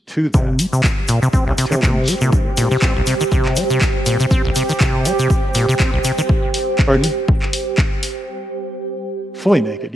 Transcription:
0.34 C3 G4, kick, shaker
0.59 G3, open hi-hat, shaker
0.73 C3, shaker
0.80 C5, kick, clap
0.85 shaker
0.93 G5
1.08 A#2, open hi-hat, shaker
1.22 C3, shaker
1.33 C4, kick, shaker
1.47 C2
1.58 C3, open hi-hat, shaker
1.72 D#3, shaker
1.83 C3, kick, clap, shaker
2.08 G3, open hi-hat, shaker
2.21 C3, shaker
2.32 kick, shaker
2.57 A#2, open hi-hat, shaker
2.71 C3, shaker
2.82 C4, kick, clap, shaker
2.96 C2
3.07 C3, open hi-hat, shaker
3.20 D#3, shaker
3.31 C3, kick, shaker
3.46 clap
3.56 G3, open hi-hat, shaker
3.70 C3, shaker
3.81 kick, clap, shaker
4.06 A#2, open hi-hat, shaker
4.20 C3, shaker
4.31 C4 G4, kick, shaker
4.45 C2
4.55 C3, open hi-hat, shaker
4.69 D#3, shaker
4.80 C3, kick, clap, shaker
5.05 G3, open hi-hat, shaker
5.19 C3, shaker
5.30 kick, shaker
5.54 A#2, open hi-hat, shaker
5.69 C3, shaker
5.79 C4, kick, clap, shaker
5.93 C2
6.04 C3, open hi-hat, shaker
6.18 D#3, shaker
6.29 kick
6.54 open hi-hat
6.79 kick, clap
7.04 open hi-hat
7.28 kick
7.42 clap
7.53 open hi-hat
7.78 kick, clap
8.03 open hi-hat

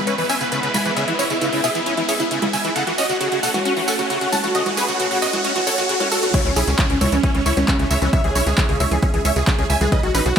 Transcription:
Already playing: G#3 B3 E4 B4 E5, riser
0.07 C#4 B4, closed hi-hat, tambourine
0.18 E3 B4, open hi-hat
0.29 C#4 E5 G#5, open hi-hat, tambourine
0.41 C#3 B4, closed hi-hat, tambourine
0.52 C#3 B4, closed hi-hat, tambourine
0.63 C#3 B4, closed hi-hat
0.74 C#3 G#5 B5, open hi-hat, tambourine, high conga
0.85 E3 B4, closed hi-hat, tambourine
0.97 C#3 G#4 E5, closed hi-hat, tambourine
1.08 E3 E4, closed hi-hat
1.19 C#4 E4 C#5, open hi-hat, tambourine
1.30 C#3 E4, closed hi-hat, tambourine
1.41 C#3 E4, closed hi-hat, tambourine
1.53 C#3 E4, open hi-hat
1.64 B2 G#4 E5, open hi-hat, tambourine
1.75 E3 E4, closed hi-hat, tambourine
1.86 C#4 E4, closed hi-hat, tambourine
1.97 E3 E4, closed hi-hat
2.08 C#4 G#4 E5, open hi-hat, tambourine
2.20 C#3 E4, closed hi-hat, tambourine
2.31 C#3 E4, closed hi-hat, tambourine
2.42 C#3 E4, closed hi-hat, high conga
2.53 C#3 E5 G#5, open hi-hat, tambourine
2.65 E3 E4, closed hi-hat, tambourine
2.76 C#3 A3 C#4 F#4 A4 C#5 F#5, closed hi-hat, tambourine
2.87 E3 F#4, closed hi-hat
2.98 C#4 F#4 D#5, open hi-hat, tambourine
3.09 C#3 F#4, closed hi-hat, tambourine
3.21 C#3 F#4, closed hi-hat, tambourine
3.32 C#3 F#4, closed hi-hat
3.43 B2 A4 F#5, open hi-hat, tambourine
3.54 E3 F#4, closed hi-hat, tambourine, high conga
3.65 C#4 F#4, closed hi-hat, tambourine
3.76 E3 F#4, open hi-hat
3.88 C#4 A4 F#5, open hi-hat, tambourine
3.99 C#3 F#4, closed hi-hat, tambourine
4.10 C#3 F#4, closed hi-hat, tambourine
4.21 C#3 F#4, closed hi-hat
4.32 C#3 F#5 A5, open hi-hat, tambourine, high conga
4.44 E3 F#4, closed hi-hat, tambourine
4.55 C#3 F#4 D#5, closed hi-hat, tambourine
4.66 E3 F#4, closed hi-hat, high conga
4.77 C#4 G#4 B4, open hi-hat, tambourine
4.88 C#3 F#4, closed hi-hat, tambourine
5.00 C#3 F#4, closed hi-hat, tambourine
5.11 C#3 F#4, open hi-hat
5.22 B2 F#4 D#5, open hi-hat, tambourine
5.33 E3 F#4, closed hi-hat, tambourine, high conga
5.44 C#4 F#4, closed hi-hat, tambourine
5.56 E3 F#4, closed hi-hat
5.67 C#3 A4 C#5, open hi-hat, tambourine
5.78 D#3 F#4, closed hi-hat, tambourine
5.89 C#3 F#4, closed hi-hat, tambourine
6.00 C#4 F#4, closed hi-hat, high conga
6.12 C#2 F#4 A4, open hi-hat, tambourine
6.23 B2 F#4, closed hi-hat, tambourine
6.34 C#3 G#3 C#4 E4 C#5 E5, kick, closed hi-hat, crash, tambourine, downlifter
6.45 C#2 E3 C#4, closed hi-hat
6.56 B1 C#4 E4 G#4, open hi-hat, tambourine
6.67 C#2 C#3 C#4, closed hi-hat, tambourine
6.79 C#3 C#4, kick, clap, closed hi-hat, tambourine
6.90 C#2 C#3 C#4, closed hi-hat
7.01 C#2 B2 E4 C#5, open hi-hat, tambourine, high conga
7.12 C#2 E3 C#4, closed hi-hat, tambourine
7.23 C#4, kick, closed hi-hat, tambourine
7.35 C#2 E3 C#4, closed hi-hat
7.46 C#2 C#4 E4 C#5, open hi-hat, tambourine
7.57 C#2 C#3 C#4, closed hi-hat, tambourine, high conga
7.68 C#3 C#4, kick, clap, closed hi-hat, tambourine
7.79 C#2 C#3 C#4, closed hi-hat
7.91 C#2 C#3 C#5 E5, open hi-hat, tambourine
8.02 C#2 E3 C#4, closed hi-hat, tambourine
8.13 C#3 C#5 E5, kick, closed hi-hat, tambourine
8.24 C#2 E3 G#4, closed hi-hat
8.35 B1 C#4 E4 C#5, open hi-hat, tambourine
8.47 C#2 C#3 G#4, closed hi-hat, tambourine
8.58 C#3 G#4, kick, clap, closed hi-hat, tambourine
8.69 C#2 C#3 G#4, closed hi-hat
8.80 C#2 B2 C#5 E5, open hi-hat, tambourine
8.91 C#2 E3 G#4, closed hi-hat, tambourine
9.02 C#4 G#4, kick, closed hi-hat, tambourine
9.14 C#2 E3 G#4, closed hi-hat
9.25 C#2 C#4 C#5 E5, open hi-hat, tambourine
9.36 C#2 C#3 G#4, closed hi-hat, tambourine
9.47 C#3 G#4, kick, clap, closed hi-hat, tambourine
9.59 C#2 C#3 G#4, closed hi-hat
9.70 C#2 C#3 E5 G#5, open hi-hat, tambourine
9.81 C#2 E3 G#4, closed hi-hat, tambourine, high conga
9.92 C#3 F#3 B3 D#4 B4 D#5, kick, closed hi-hat, tambourine
10.03 B1 D#3 F#4, closed hi-hat
10.14 A1 C#4 D#4 B4, open hi-hat, tambourine
10.26 B1 C#3 F#4, closed hi-hat, tambourine

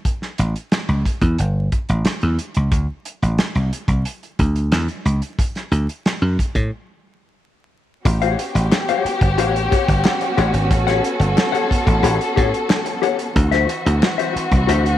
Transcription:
0.05 kick, closed hi-hat
0.22 snare
0.38 A1, closed hi-hat
0.56 closed hi-hat
0.72 snare, closed hi-hat
0.88 C#2, closed hi-hat
1.05 kick, closed hi-hat
1.21 E2, kick, closed hi-hat
1.38 G1, closed hi-hat
1.72 kick, closed hi-hat
1.89 A1, closed hi-hat
2.05 muted slap bass stroke, snare, closed hi-hat
2.21 E2, closed hi-hat
2.39 closed hi-hat
2.55 C#2, closed hi-hat
2.72 D2, kick, closed hi-hat
3.05 closed hi-hat
3.22 A1, closed hi-hat
3.38 snare, closed hi-hat
3.55 C2, closed hi-hat
3.73 closed hi-hat
3.88 C2, kick, closed hi-hat
4.05 closed hi-hat
4.23 closed hi-hat
4.39 D2, kick, closed hi-hat
4.56 closed hi-hat
4.72 E2, snare, closed hi-hat
4.88 closed hi-hat
5.05 C#2, closed hi-hat
5.22 closed hi-hat
5.39 kick, closed hi-hat
5.55 snare, closed hi-hat
5.72 D2, closed hi-hat
5.89 closed hi-hat
6.06 snare, closed hi-hat
6.22 F#2
6.39 kick, closed hi-hat
6.55 A2, kick, closed hi-hat
8.05 A1 B3 C#4 F#4 G4, muted clean electric guitar stroke, kick, closed hi-hat
8.22 G4 C#5 F#5, closed hi-hat
8.39 muted clean electric guitar stroke, closed hi-hat
8.55 A1, muted clean electric guitar stroke, closed hi-hat
8.72 muted clean electric guitar stroke, snare, clap
8.89 G4 C#5 F#5, closed hi-hat
9.05 muted slap bass stroke, muted clean electric guitar stroke, closed hi-hat
9.21 G1, muted clean electric guitar stroke, kick, closed hi-hat
9.38 A1 G4 C#5 F#5, closed hi-hat
9.55 muted clean electric guitar stroke, closed hi-hat
9.71 G4 C#5 F#5, kick, closed hi-hat
9.88 G1, muted clean electric guitar stroke, kick, closed hi-hat
10.04 muted clean electric guitar stroke, snare, clap
10.21 muted clean electric guitar stroke, closed hi-hat
10.37 A1 G4 C#5 F#5, closed hi-hat
10.53 G#1, muted clean electric guitar stroke, closed hi-hat
10.71 A1 A4, muted clean electric guitar stroke, kick, closed hi-hat
10.87 G4 C#5 F#5, snare, closed hi-hat
11.03 muted clean electric guitar stroke, closed hi-hat
11.20 G1, muted clean electric guitar stroke, closed hi-hat
11.36 muted clean electric guitar stroke, snare, clap
11.52 G4 C#5 F#5, closed hi-hat
11.70 muted clean electric guitar stroke, muted slap bass stroke, kick, closed hi-hat
11.86 A1, muted clean electric guitar stroke, kick, closed hi-hat
12.03 A1 G4 C#5 F#5, closed hi-hat
12.19 muted clean electric guitar stroke, closed hi-hat
12.36 A2 G4 C#5 F#5, kick, closed hi-hat
12.54 muted clean electric guitar stroke, closed hi-hat
12.69 muted clean electric guitar stroke, snare, clap
12.86 muted clean electric guitar stroke, closed hi-hat
13.02 G4 C#5 F#5, closed hi-hat
13.19 muted clean electric guitar stroke, closed hi-hat
13.35 D2 E3 C4 F#4, muted clean electric guitar stroke, kick, closed hi-hat
13.51 F#4 C5 E5, snare, closed hi-hat
13.68 muted clean electric guitar stroke, closed hi-hat
13.86 D2, muted clean electric guitar stroke, closed hi-hat
14.02 muted clean electric guitar stroke, snare, clap
14.18 F#4 C5 E5, closed hi-hat
14.35 muted clean electric guitar stroke, muted slap bass stroke, closed hi-hat
14.51 C2, muted clean electric guitar stroke, kick, closed hi-hat
14.67 D2 F#4 C5 E5, closed hi-hat
14.85 muted clean electric guitar stroke, closed hi-hat

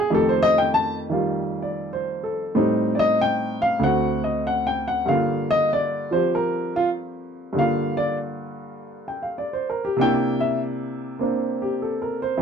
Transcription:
Already playing: G#3 C4 D4
0.10 F2 D#3 A3 G4
0.15 A4
0.29 C5
0.43 D#5
0.58 G5
0.74 A5
1.09 D#3 G3 F4
1.62 D5
1.93 C5
2.24 A4
2.55 A2 G3 C4 D#4
2.95 D5
2.99 D#5
3.21 G5
3.62 F5
3.79 D2 D3 C4
3.83 F#4 F#5
4.24 D#5
4.47 F#5
4.67 G5
4.88 F#5
5.06 G2 D3 A#3 F5
5.11 F4
5.51 D#5
5.73 D5
6.11 F3 C4 G4 C5
6.35 A#4
6.76 F4
7.53 G2 D3 A#3
7.58 F4 F5
7.97 D5
9.08 G5
9.22 F5
9.38 D5
9.53 C5
9.70 A#4
9.85 G4
9.96 C3 A#3 D4
10.01 E4 G5
10.40 E5
11.19 A#3 C4 D4
11.62 G4
11.82 A4
12.02 A#4
12.22 C5
12.37 F2

